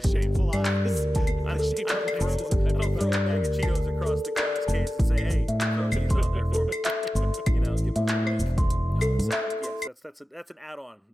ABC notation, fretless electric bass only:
X:1
M:4/4
L:1/16
Q:"Swing 16ths" 1/4=97
K:Aphr
V:1 name="Fretless electric bass" clef=bass
G,,,3 G,,3 D,,4- D,, z3 F,,, z | G,,,3 G,,3 D,,4- D,, z3 F,,, z | A,,,3 A,,3 E,,,4- E,,, z3 G,,, z | A,,,3 A,,3 E,,,4 C,, A,, z4 |]